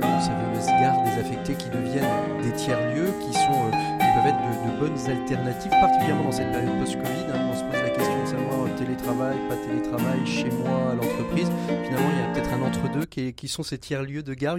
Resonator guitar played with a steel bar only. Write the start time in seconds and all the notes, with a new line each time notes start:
0.03 F5
0.68 G5
2.03 D#5
2.69 D#5
3.35 G5
3.73 G#5
4.00 G5
5.72 G5
7.06 E5
7.35 E5
7.74 D5
8.02 C5
11.02 C5
11.54 A#4
11.68 A#4
11.98 G#4
12.36 A#4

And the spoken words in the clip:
ces fameuses gares désaffectées qui deviennent des tiers lieux qui sont qui peuvent être de, de, bonnes alternatives, particulièrement dans cette période post-Covid hein, où on se pose la question de savoir télétravail, pas télétravail, chez moi, à l'entreprise. Finalement, il y a peut-être un entre-deux qui, qui, sont ces tiers lieux de gare.